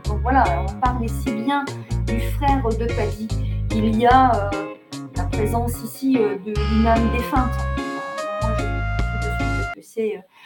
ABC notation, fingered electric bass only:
X:1
M:4/4
L:1/16
Q:"Swing 16ths" 1/4=74
K:Db
V:1 name="Fingered electric bass" clef=bass
D,,2 D,, z C,,2 z3 B,,, A,,,2 B,,,2 G,,, z | A,,,2 A,,, z G,,,2 z3 G,,, F,,,2 z4 | D,,2 D,, z C,,2 z3 B,,, A,,,2 B,,,2 A,,, z |]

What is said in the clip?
Donc voilà, on parle ici bien du frère de Paddy. Il y a euh, la présence ici d'une âme défunte. Bon, ben, moi, je conclus tout de suite que c'est